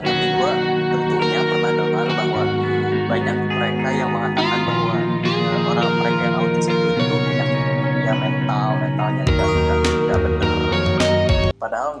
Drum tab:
SD |----------------|----------------|----------------|----------------|
FT |----------------|----------------|----------------|----------------|
BD |----------------|----------------|----------------|----------------|

SD |----o-------o---|
FT |o-----o-o--o--oo|
BD |o-------------o-|